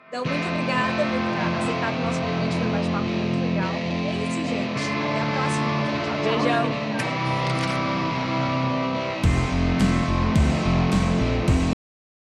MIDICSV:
0, 0, Header, 1, 5, 480
1, 0, Start_track
1, 0, Key_signature, -1, "major"
1, 0, Tempo, 560748
1, 224, Time_signature, 4, 2, 24, 8
1, 10043, End_track
2, 0, Start_track
2, 0, Title_t, "Overdriven electric guitar"
2, 0, Program_c, 0, 29
2, 215, Note_on_c, 0, 53, 93
2, 222, Note_on_c, 0, 57, 86
2, 229, Note_on_c, 0, 60, 104
2, 232, Note_on_c, 0, 65, 99
2, 695, Note_off_c, 0, 53, 0
2, 698, Note_on_c, 0, 53, 78
2, 704, Note_off_c, 0, 57, 0
2, 707, Note_on_c, 0, 57, 70
2, 708, Note_off_c, 0, 60, 0
2, 711, Note_on_c, 0, 60, 80
2, 713, Note_off_c, 0, 65, 0
2, 716, Note_on_c, 0, 65, 88
2, 1175, Note_off_c, 0, 53, 0
2, 1178, Note_on_c, 0, 53, 94
2, 1182, Note_off_c, 0, 57, 0
2, 1183, Note_off_c, 0, 60, 0
2, 1185, Note_on_c, 0, 57, 91
2, 1193, Note_off_c, 0, 65, 0
2, 1193, Note_on_c, 0, 60, 96
2, 1196, Note_on_c, 0, 65, 92
2, 1417, Note_off_c, 0, 65, 0
2, 1419, Note_off_c, 0, 60, 0
2, 1421, Note_on_c, 0, 65, 76
2, 1429, Note_on_c, 0, 60, 65
2, 1434, Note_off_c, 0, 57, 0
2, 1438, Note_on_c, 0, 57, 62
2, 1900, Note_off_c, 0, 65, 0
2, 1903, Note_on_c, 0, 65, 73
2, 1906, Note_off_c, 0, 60, 0
2, 1916, Note_on_c, 0, 60, 55
2, 1917, Note_off_c, 0, 57, 0
2, 1920, Note_on_c, 0, 57, 50
2, 2132, Note_off_c, 0, 53, 0
2, 2136, Note_on_c, 0, 53, 89
2, 2139, Note_off_c, 0, 57, 0
2, 2140, Note_off_c, 0, 60, 0
2, 2142, Note_on_c, 0, 57, 100
2, 2150, Note_off_c, 0, 65, 0
2, 2150, Note_on_c, 0, 60, 104
2, 2153, Note_on_c, 0, 65, 105
2, 2616, Note_off_c, 0, 53, 0
2, 2620, Note_on_c, 0, 53, 85
2, 2621, Note_off_c, 0, 57, 0
2, 2624, Note_off_c, 0, 60, 0
2, 2625, Note_on_c, 0, 57, 73
2, 2634, Note_on_c, 0, 60, 75
2, 2635, Note_off_c, 0, 65, 0
2, 2639, Note_on_c, 0, 65, 79
2, 3089, Note_off_c, 0, 53, 0
2, 3097, Note_off_c, 0, 57, 0
2, 3099, Note_on_c, 0, 53, 97
2, 3102, Note_off_c, 0, 60, 0
2, 3107, Note_on_c, 0, 57, 93
2, 3109, Note_off_c, 0, 65, 0
2, 3113, Note_on_c, 0, 60, 96
2, 3119, Note_on_c, 0, 65, 98
2, 3331, Note_off_c, 0, 65, 0
2, 3339, Note_off_c, 0, 60, 0
2, 3342, Note_on_c, 0, 65, 70
2, 3348, Note_off_c, 0, 57, 0
2, 3350, Note_on_c, 0, 60, 72
2, 3358, Note_on_c, 0, 57, 62
2, 3583, Note_off_c, 0, 53, 0
2, 3815, Note_off_c, 0, 65, 0
2, 3825, Note_on_c, 0, 65, 65
2, 3826, Note_off_c, 0, 60, 0
2, 3831, Note_off_c, 0, 57, 0
2, 3836, Note_on_c, 0, 60, 62
2, 3841, Note_on_c, 0, 57, 58
2, 4052, Note_off_c, 0, 65, 0
2, 4057, Note_off_c, 0, 60, 0
2, 4060, Note_off_c, 0, 57, 0
2, 4069, Note_on_c, 0, 50, 105
2, 4073, Note_on_c, 0, 57, 110
2, 4080, Note_on_c, 0, 62, 96
2, 4084, Note_on_c, 0, 65, 105
2, 4534, Note_off_c, 0, 50, 0
2, 4544, Note_off_c, 0, 57, 0
2, 4544, Note_on_c, 0, 50, 70
2, 4552, Note_off_c, 0, 65, 0
2, 4554, Note_on_c, 0, 57, 81
2, 4555, Note_off_c, 0, 62, 0
2, 4558, Note_on_c, 0, 62, 82
2, 4563, Note_on_c, 0, 65, 82
2, 5015, Note_off_c, 0, 50, 0
2, 5022, Note_off_c, 0, 57, 0
2, 5026, Note_on_c, 0, 50, 83
2, 5027, Note_off_c, 0, 62, 0
2, 5032, Note_on_c, 0, 57, 84
2, 5034, Note_off_c, 0, 65, 0
2, 5037, Note_on_c, 0, 62, 88
2, 5045, Note_on_c, 0, 65, 96
2, 5252, Note_off_c, 0, 65, 0
2, 5263, Note_off_c, 0, 62, 0
2, 5263, Note_on_c, 0, 65, 76
2, 5271, Note_off_c, 0, 57, 0
2, 5273, Note_on_c, 0, 62, 71
2, 5281, Note_on_c, 0, 57, 66
2, 5507, Note_off_c, 0, 50, 0
2, 5731, Note_off_c, 0, 65, 0
2, 5741, Note_off_c, 0, 62, 0
2, 5741, Note_on_c, 0, 65, 62
2, 5746, Note_off_c, 0, 57, 0
2, 5751, Note_on_c, 0, 62, 66
2, 5756, Note_on_c, 0, 57, 57
2, 5970, Note_off_c, 0, 65, 0
2, 5975, Note_off_c, 0, 62, 0
2, 5978, Note_off_c, 0, 57, 0
2, 5982, Note_on_c, 0, 48, 90
2, 5987, Note_on_c, 0, 52, 83
2, 5990, Note_on_c, 0, 55, 103
2, 5997, Note_on_c, 0, 60, 93
2, 6000, Note_on_c, 0, 64, 102
2, 6450, Note_off_c, 0, 52, 0
2, 6457, Note_off_c, 0, 55, 0
2, 6460, Note_on_c, 0, 52, 76
2, 6466, Note_off_c, 0, 64, 0
2, 6467, Note_on_c, 0, 55, 75
2, 6471, Note_off_c, 0, 60, 0
2, 6475, Note_on_c, 0, 60, 88
2, 6476, Note_on_c, 0, 64, 77
2, 6705, Note_off_c, 0, 48, 0
2, 6937, Note_off_c, 0, 52, 0
2, 6940, Note_off_c, 0, 55, 0
2, 6942, Note_on_c, 0, 48, 95
2, 6948, Note_on_c, 0, 52, 87
2, 6950, Note_off_c, 0, 64, 0
2, 6950, Note_on_c, 0, 55, 100
2, 6951, Note_off_c, 0, 60, 0
2, 6955, Note_on_c, 0, 60, 91
2, 6960, Note_on_c, 0, 64, 93
2, 7170, Note_off_c, 0, 64, 0
2, 7180, Note_on_c, 0, 64, 78
2, 7187, Note_off_c, 0, 55, 0
2, 7187, Note_off_c, 0, 60, 0
2, 7190, Note_on_c, 0, 60, 66
2, 7197, Note_on_c, 0, 55, 62
2, 7425, Note_off_c, 0, 48, 0
2, 7428, Note_off_c, 0, 52, 0
2, 7646, Note_off_c, 0, 64, 0
2, 7657, Note_on_c, 0, 64, 64
2, 7660, Note_off_c, 0, 60, 0
2, 7663, Note_off_c, 0, 55, 0
2, 7663, Note_on_c, 0, 60, 54
2, 7673, Note_on_c, 0, 55, 52
2, 7888, Note_off_c, 0, 64, 0
2, 7896, Note_off_c, 0, 55, 0
2, 7902, Note_on_c, 0, 41, 90
2, 7904, Note_on_c, 0, 48, 86
2, 7907, Note_on_c, 0, 53, 90
2, 7908, Note_off_c, 0, 60, 0
2, 7910, Note_on_c, 0, 57, 88
2, 7911, Note_on_c, 0, 60, 86
2, 7914, Note_on_c, 0, 65, 107
2, 8378, Note_off_c, 0, 53, 0
2, 8382, Note_on_c, 0, 53, 77
2, 8384, Note_off_c, 0, 57, 0
2, 8387, Note_on_c, 0, 57, 69
2, 8389, Note_off_c, 0, 60, 0
2, 8392, Note_on_c, 0, 60, 81
2, 8394, Note_off_c, 0, 65, 0
2, 8397, Note_on_c, 0, 65, 82
2, 8625, Note_off_c, 0, 48, 0
2, 8859, Note_off_c, 0, 41, 0
2, 8863, Note_on_c, 0, 41, 93
2, 8866, Note_off_c, 0, 53, 0
2, 8866, Note_off_c, 0, 60, 0
2, 8866, Note_on_c, 0, 48, 82
2, 8869, Note_on_c, 0, 53, 92
2, 8870, Note_off_c, 0, 57, 0
2, 8874, Note_on_c, 0, 57, 102
2, 8876, Note_off_c, 0, 65, 0
2, 8877, Note_on_c, 0, 60, 106
2, 8880, Note_on_c, 0, 65, 106
2, 9097, Note_off_c, 0, 65, 0
2, 9098, Note_off_c, 0, 60, 0
2, 9100, Note_on_c, 0, 65, 82
2, 9109, Note_on_c, 0, 60, 74
2, 9111, Note_off_c, 0, 57, 0
2, 9114, Note_on_c, 0, 57, 73
2, 9116, Note_off_c, 0, 53, 0
2, 9119, Note_on_c, 0, 53, 63
2, 9344, Note_off_c, 0, 41, 0
2, 9346, Note_off_c, 0, 48, 0
2, 9572, Note_off_c, 0, 65, 0
2, 9575, Note_on_c, 0, 65, 58
2, 9576, Note_off_c, 0, 60, 0
2, 9586, Note_off_c, 0, 57, 0
2, 9586, Note_on_c, 0, 60, 57
2, 9589, Note_on_c, 0, 57, 52
2, 9590, Note_off_c, 0, 53, 0
2, 9593, Note_on_c, 0, 53, 55
2, 9823, Note_on_c, 0, 41, 104
2, 9824, Note_off_c, 0, 60, 0
2, 9825, Note_on_c, 0, 48, 93
2, 9826, Note_off_c, 0, 53, 0
2, 9830, Note_on_c, 0, 53, 97
2, 9831, Note_off_c, 0, 57, 0
2, 9834, Note_off_c, 0, 65, 0
2, 9834, Note_on_c, 0, 60, 92
2, 9835, Note_on_c, 0, 57, 87
2, 9837, Note_on_c, 0, 65, 111
2, 10043, Note_off_c, 0, 41, 0
2, 10043, Note_off_c, 0, 48, 0
2, 10043, Note_off_c, 0, 53, 0
2, 10043, Note_off_c, 0, 57, 0
2, 10043, Note_off_c, 0, 60, 0
2, 10043, Note_off_c, 0, 65, 0
2, 10043, End_track
3, 0, Start_track
3, 0, Title_t, "Overdriven electric guitar"
3, 0, Program_c, 1, 29
3, 221, Note_on_c, 1, 41, 74
3, 228, Note_on_c, 1, 48, 73
3, 4065, Note_off_c, 1, 41, 0
3, 4069, Note_off_c, 1, 48, 0
3, 10043, End_track
4, 0, Start_track
4, 0, Title_t, "Fingered electric bass"
4, 0, Program_c, 2, 33
4, 7911, Note_on_c, 2, 29, 102
4, 8072, Note_off_c, 2, 29, 0
4, 8145, Note_on_c, 2, 29, 84
4, 8309, Note_off_c, 2, 29, 0
4, 8386, Note_on_c, 2, 29, 80
4, 8549, Note_off_c, 2, 29, 0
4, 8628, Note_on_c, 2, 29, 90
4, 8790, Note_off_c, 2, 29, 0
4, 8866, Note_on_c, 2, 38, 91
4, 9029, Note_off_c, 2, 38, 0
4, 9119, Note_on_c, 2, 29, 80
4, 9277, Note_off_c, 2, 29, 0
4, 9356, Note_on_c, 2, 29, 82
4, 9515, Note_off_c, 2, 29, 0
4, 9595, Note_on_c, 2, 34, 98
4, 9755, Note_off_c, 2, 34, 0
4, 9829, Note_on_c, 2, 29, 103
4, 9990, Note_off_c, 2, 29, 0
4, 10043, End_track
5, 0, Start_track
5, 0, Title_t, "Drums"
5, 7905, Note_on_c, 9, 49, 57
5, 7907, Note_on_c, 9, 36, 95
5, 7991, Note_off_c, 9, 49, 0
5, 7992, Note_off_c, 9, 36, 0
5, 8385, Note_on_c, 9, 49, 54
5, 8395, Note_on_c, 9, 38, 111
5, 8471, Note_off_c, 9, 49, 0
5, 8480, Note_off_c, 9, 38, 0
5, 8864, Note_on_c, 9, 49, 57
5, 8865, Note_on_c, 9, 36, 105
5, 8950, Note_off_c, 9, 49, 0
5, 8951, Note_off_c, 9, 36, 0
5, 9345, Note_on_c, 9, 49, 57
5, 9354, Note_on_c, 9, 38, 92
5, 9431, Note_off_c, 9, 49, 0
5, 9440, Note_off_c, 9, 38, 0
5, 9825, Note_on_c, 9, 49, 62
5, 9827, Note_on_c, 9, 36, 96
5, 9910, Note_off_c, 9, 49, 0
5, 9912, Note_off_c, 9, 36, 0
5, 10043, End_track
0, 0, End_of_file